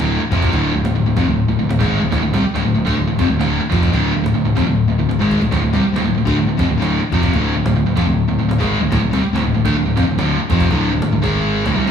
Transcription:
0.00 D1 D2 A2 D3, cajon slap
0.20 muted overdriven electric guitar stroke, muted picked electric bass stroke, muted distorted electric guitar stroke, cajon slap
0.31 F1 F2 C3 F3, cajon bass, cajon slap
0.43 cajon bass
0.51 D1 D2 A2 D3, cajon bass
0.62 cajon slap
0.73 D1 D2 A2
0.84 D1 D2 A2, cajon slap
0.94 D1 D2 A2
1.05 D1 D2 A2
1.17 F1 F2 C3, cajon bass
1.26 D1 D2 A2, cajon slap
1.47 D1 D2 A2, cajon slap
1.59 D1 D2 A2, cajon slap
1.69 D1 D2 A2, cajon slap
1.80 G#1 G#2 D#3 G#3, cajon bass
1.92 cajon slap
2.02 D1 D2 A2
2.12 D1 D2 A2, cajon bass
2.23 D1 D2 A2
2.34 C2 C3 G3, cajon bass
2.44 muted distorted electric guitar stroke, muted overdriven electric guitar stroke, muted picked electric bass stroke
2.55 D1 D2 A2, cajon slap
2.64 D1 D2 A2
2.75 D1 D2 A2
2.86 D2 D3 A3, cajon bass
2.97 D1 D2 A2, cajon slap
3.08 D1 D2 A2
3.19 F1 F2 C3, cajon bass
3.29 D1 D2 A2
3.40 D1 D2 A2 D3, cajon slap
3.61 muted distorted electric guitar stroke, muted overdriven electric guitar stroke, muted picked electric bass stroke, cajon slap
3.71 F1 F2 C3 F3, cajon bass
3.83 cajon bass
3.92 D1 D2 A2 D3, cajon bass
4.14 D1 D2 A2
4.24 D1 D2 A2, cajon slap
4.35 D1 D2 A2
4.45 D1 D2 A2, cajon slap
4.55 F1 F2 C3, cajon bass
4.66 D1 D2 A2, cajon slap
4.88 D1 D2 A2, cajon slap
4.98 D1 D2 A2
5.09 D1 D2 A2, cajon slap
5.19 G#1 G#2 D#3 G#3, cajon slap
5.31 cajon bass
5.41 D1 D2 A2, cajon bass
5.51 D1 D2 A2, cajon bass
5.62 D1 D2 A2
5.73 C2 C3 G3, cajon bass
5.83 muted picked electric bass stroke, muted overdriven electric guitar stroke, muted distorted electric guitar stroke
5.92 D1 D2 A2, cajon slap
6.04 D1 D2 A2
6.15 D1 D2 A2, cajon slap
6.25 D2 D3 A3, cajon bass
6.36 D1 D2 A2, cajon slap
6.47 D1 D2 A2
6.57 F1 F2 C3, cajon bass
6.68 D1 D2 A2, cajon slap
6.78 D1 D2 A2 D3
6.82 cajon slap
7.00 muted overdriven electric guitar stroke, muted picked electric bass stroke, muted distorted electric guitar stroke, cajon slap
7.12 F1 F2 C3 F3, cajon bass, cajon slap
7.23 cajon bass
7.33 D1 D2 A2 D3, cajon bass
7.54 D1 D2 A2
7.65 D1 D2 A2, cajon slap
7.75 D1 D2 A2
7.86 D1 D2 A2, cajon slap
7.96 F1 F2 C3, cajon bass
8.07 D1 D2 A2, cajon slap
8.28 D1 D2 A2, cajon slap
8.39 D1 D2 A2
8.49 D1 D2 A2, cajon slap
8.58 G#1 G#2 D#3 G#3, cajon bass
8.72 cajon slap
8.80 D1 D2 A2, cajon slap
8.91 D1 D2 A2, cajon bass
9.00 D1 D2 A2
9.11 C2 C3 G3, cajon bass
9.23 muted overdriven electric guitar stroke, muted picked electric bass stroke, muted distorted electric guitar stroke
9.33 D1 D2 A2, cajon slap
9.44 D1 D2 A2
9.54 D1 D2 A2, cajon slap
9.65 D2 D3 A3, cajon bass
9.75 D1 D2 A2, cajon slap
9.86 D1 D2 A2
9.97 F1 F2 C3, cajon bass
10.07 D1 D2 A2
10.19 D1 D2 A2 D3, cajon slap
10.38 muted distorted electric guitar stroke, muted picked electric bass stroke, muted overdriven electric guitar stroke, cajon slap
10.50 F1 F2 C3 F3, cajon bass
10.60 cajon bass
10.71 D1 D2 A2 D3, cajon bass
10.92 D1 D2 A2
11.02 D1 D2 A2, cajon slap
11.12 D1 D2 A2
11.22 G#1 G#2 D#3 G#3, cajon bass
11.44 cajon slap
11.65 D1 D2 A2, cajon bass
11.76 C2 C3 G3
11.86 F2 C3 F3, cajon slap

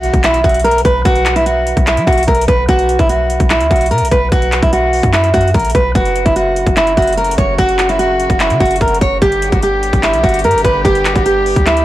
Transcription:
Already playing: B1 F#4, impact
0.03 closed hi-hat
0.13 B1, kick, closed hi-hat
0.24 E4, clap, closed hi-hat
0.34 closed hi-hat
0.44 B1 F#4, kick, closed hi-hat
0.49 closed hi-hat
0.54 closed hi-hat
0.59 closed hi-hat
0.64 A#4, closed hi-hat
0.71 closed hi-hat
0.78 closed hi-hat
0.85 B1 B4, kick, closed hi-hat
1.05 B1 F#4, kick, closed hi-hat
1.16 closed hi-hat
1.26 clap, closed hi-hat
1.36 E4, closed hi-hat
1.46 F#4, closed hi-hat
1.67 closed hi-hat
1.77 B1, kick, closed hi-hat
1.87 E4, clap, closed hi-hat
1.97 F#3, closed hi-hat
2.07 B1 F#4, kick, closed hi-hat
2.13 closed hi-hat
2.18 closed hi-hat
2.23 closed hi-hat
2.27 B1 A#4, kick, closed hi-hat
2.35 closed hi-hat
2.41 closed hi-hat
2.48 B1 B4, kick, closed hi-hat
2.69 B1 F#4, kick, closed hi-hat
2.79 closed hi-hat
2.89 closed hi-hat
2.99 B1 E4, kick, closed hi-hat
3.09 F#4, closed hi-hat
3.30 closed hi-hat
3.40 B1, kick, closed hi-hat
3.50 E4, clap, closed hi-hat
3.60 D2, closed hi-hat
3.71 B1 F#4, kick, closed hi-hat
3.76 closed hi-hat
3.81 closed hi-hat
3.86 closed hi-hat
3.91 B2 A#4, closed hi-hat
3.98 B1, closed hi-hat
4.05 closed hi-hat
4.11 B1 B4, kick, closed hi-hat
4.32 B1 F#4, kick, closed hi-hat
4.42 closed hi-hat
4.52 clap, closed hi-hat
4.62 B1 E4, kick, closed hi-hat
4.73 F#4, closed hi-hat
4.93 open hi-hat
5.03 F#2, kick, closed hi-hat
5.13 E4, clap, closed hi-hat
5.24 closed hi-hat
5.34 F#2 F#4, kick, closed hi-hat
5.41 closed hi-hat
5.48 closed hi-hat
5.54 A#1 A#4, kick, closed hi-hat
5.59 closed hi-hat
5.65 closed hi-hat
5.70 closed hi-hat
5.75 B1 B4, kick, closed hi-hat
5.95 F#1 C#3 F#3 A#3 F#4, kick, closed hi-hat
6.05 closed hi-hat
6.16 closed hi-hat
6.26 F#1 E4, kick, closed hi-hat
6.36 F#4, closed hi-hat
6.56 closed hi-hat
6.67 F#1, kick, closed hi-hat
6.77 E4, clap, closed hi-hat
6.87 closed hi-hat
6.97 F#1 F#4, kick, closed hi-hat
7.02 closed hi-hat
7.07 closed hi-hat
7.13 closed hi-hat
7.17 A#4, closed hi-hat
7.24 closed hi-hat
7.31 closed hi-hat
7.38 F#1 C#5, kick, closed hi-hat
7.58 F#1 F#4, kick, closed hi-hat
7.69 closed hi-hat
7.79 clap, closed hi-hat
7.89 E4, closed hi-hat
7.99 F#4, closed hi-hat
8.20 closed hi-hat
8.30 F#1, kick, closed hi-hat
8.40 E4, clap, closed hi-hat
8.50 C#3, closed hi-hat
8.60 F#1 F#4, kick, closed hi-hat
8.66 closed hi-hat
8.71 closed hi-hat
8.76 closed hi-hat
8.81 F#1 A#4, kick, closed hi-hat
8.88 closed hi-hat
8.94 closed hi-hat
9.01 F#1 C#5, kick, closed hi-hat
9.22 G1 D3 G3 B3 G4, kick, closed hi-hat
9.32 closed hi-hat
9.42 closed hi-hat
9.52 G1 F#4, kick, closed hi-hat
9.63 G4, closed hi-hat
9.83 closed hi-hat
9.93 G1, kick, closed hi-hat
10.03 E4, clap, closed hi-hat
10.14 B1, closed hi-hat
10.23 G1 F#4, kick, closed hi-hat
10.29 closed hi-hat
10.34 closed hi-hat
10.39 closed hi-hat
10.44 G2 A#4, closed hi-hat
10.51 G1, closed hi-hat
10.58 closed hi-hat
10.64 G1 B4, kick, closed hi-hat
10.85 G1 G4, kick, closed hi-hat
10.95 closed hi-hat
11.05 clap, closed hi-hat
11.15 G1 F#4, kick, closed hi-hat
11.26 G4, closed hi-hat
11.46 open hi-hat
11.56 D2, kick, closed hi-hat
11.67 E4, clap, closed hi-hat
11.77 closed hi-hat

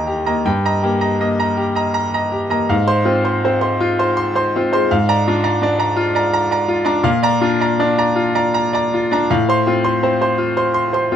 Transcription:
Already playing: D#2 A#3 G4 D#5 G5 A#5
0.07 G4
0.26 A#3 D#5 A#5
0.45 G2 G5
0.65 D#5 A#5
0.83 A#3 G4
1.01 D#5 A#5
1.20 A#3 D#5
1.39 D#5 A#5
1.57 G4
1.75 D#5 A#5
1.94 A#5
2.14 D#5 A#5
2.32 G4
2.50 A#3 D#5 A#5
2.69 G#2 F5
2.88 C5 C6
3.05 C4 F4
3.25 C5 C6
3.45 C4 C5
3.61 C5 C6
3.80 F4
3.99 C5 C6
4.17 C6
4.35 C5 C6
4.56 C4 F4
4.73 G#3 C5 C6
4.91 G#2 F5
5.09 D5 A#5
5.28 D4 F4
5.44 D5 A#5
5.62 D4 D5
5.79 D5 A#5
5.97 F4
6.15 D5 A#5
6.33 A#5
6.51 D5 A#5
6.68 F4
6.85 D4 D5 A#5
7.03 A#2 F5
7.23 D5 A#5
7.41 D4 F4
7.60 D5 A#5
7.79 D4 D5
7.98 D5 A#5
8.16 F4
8.35 D5 A#5
8.54 A#5
8.73 D5 A#5
8.94 F4
9.11 D4 D5 A#5
9.30 A2 F5
9.49 C5 C6
9.67 C4 F4
9.84 C5 C6
10.03 C4 C5
10.21 C5 C6
10.38 F4
10.57 C5 C6
10.74 C6
10.93 C5 C6
11.12 C4 F4

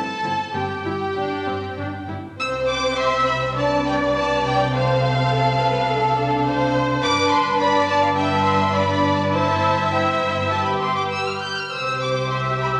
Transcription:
Already playing: A4 A5
0.24 G1 G2 C4 E4
0.54 G1 G2 C4 G4 G5
0.85 G1 G2 E4
1.15 G1 G2 D4
1.47 G1 G2 C4
1.77 G1 G2 D4
2.08 G1 G2 E4
2.38 C2 C3 C4 C5 E6
2.68 D6
2.97 E5 C6
3.26 B5
3.56 D4 B4 D5 A5
3.86 G5
4.16 A5
4.46 G5
4.74 C4 A4 C5 F5
5.31 A4
5.60 B4
5.89 D4 A4
6.46 C5
7.03 G1 G2 D4 B4 D6
7.31 C6
7.60 D4 B4 D5 B5
7.87 A5
8.02 F5
8.15 D4 B4 E5 G5
8.44 C6
8.73 D4 B4 D5 B5
9.16 A5
9.31 E4 C5 E5 A5
9.91 E4 C5 G5
10.49 G4 B4 A5
10.64 B5
10.80 C6
10.96 D6
11.11 E6
11.27 F6
11.42 G6
11.57 F6
11.71 C2 C3 G4 C5 E6
12.02 D6
12.31 E5 C6
12.62 B5

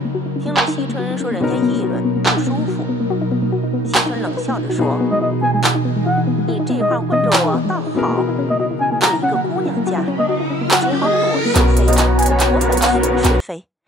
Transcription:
Already playing: B2 C#3 F#3 B3 C#4 D#4 F#4 A#4
0.05 A#3
0.15 F#4
0.26 D#4
0.36 C#4
0.47 A#3
0.57 F#4, clap
0.68 D#4
0.78 C#4
0.89 A#3
0.99 F#4
1.10 D#4
1.20 C#4
1.31 A#3
1.40 B2 B3 C#4 D#4 F#4
1.44 A#4
1.52 D#4
1.62 B3
1.74 A#3
1.84 F#4
1.95 D#4
2.05 B3
2.16 A#3
2.26 F#4, clap
2.37 D#4
2.47 B3
2.58 A#3
2.68 F#4
2.79 D#4
2.89 B3
3.00 A#3
3.10 F#4
3.21 D#4
3.31 B3
3.42 A#3
3.52 F#4
3.64 D#4
3.74 B3
3.85 A#3
3.95 F#4, clap
4.06 D#4
4.16 A#3
4.27 D#4
4.37 B4
4.48 A#3
4.58 D#4
4.69 F#4
4.78 B2 E3 B3 D#4 E4 F#4 G#4
4.91 D#4
5.01 B3
5.12 G#3 D#5
5.22 E4 D#5
5.33 D#4
5.42 B3 G#5
5.54 G#3 G#5
5.64 E4, clap
5.75 D#4
5.85 B3
5.96 G#3
6.06 E4 F#5
6.18 D#4
6.27 B3
6.38 G#3
6.48 E4
6.60 D#4
6.70 B3
6.81 G#3 D#5
6.91 E4
7.02 D#4
7.12 B3 D#5
7.23 G#3
7.33 E4, clap
7.44 D#4
7.54 B3
7.65 G#3
7.75 E4
7.87 D#4
7.94 B2 C#3 F#3 B3 C#4 E4 G#4 A#4
8.08 A#3
8.18 F#4, riser
8.29 E4
8.39 C#4
8.50 A#3 D#5
8.60 F#4 D#5
8.71 E4
8.81 C#4 G#5
8.92 A#3 G#5
9.02 F#4 A#5, clap
9.13 E4
9.23 C#4 F#5
9.34 A#3 F#5
9.44 F#4
9.56 E4
9.66 C#4
9.77 A#3
9.87 F#4
9.98 E4
10.08 C#4
10.19 A#3 D#5
10.29 F#4 D#5
10.40 E4
10.50 C#4
10.61 A#3
10.71 F#4 F#5, clap
10.82 E4 F#5
10.92 C#4
11.03 A#3 D#5
11.13 F#4
11.25 E4
11.34 C#4
11.45 A#3
11.54 B1 B2 D#3 B3 C#4 F#4 A#4 B4 C#5 F#5 A#5, clap, closed hi-hat, riser
11.77 closed hi-hat
11.87 B2 B3 C#4 F#4 B4 C#5 D#5 F#5 A#5, closed hi-hat
11.93 closed hi-hat
11.98 D#5, clap, closed hi-hat
12.19 G#5, closed hi-hat
12.22 closed hi-hat
12.26 B2 B3 G#5, closed hi-hat
12.30 C#4 F#4 B4 C#5 F#5 A#5
12.40 clap, closed hi-hat
12.60 B2 B3 C#4 F#4 A#4 B4 C#5 F#5 A#5, closed hi-hat
12.72 closed hi-hat
12.77 closed hi-hat
12.82 F#5, clap, closed hi-hat
12.92 B2 B3 C#4 F#4 A#4 B4 C#5 F#5 A#5
13.03 closed hi-hat
13.24 B1 B2 B3 C#4 F#4 A#4 B4 C#5 F#5 A#5, clap, closed hi-hat

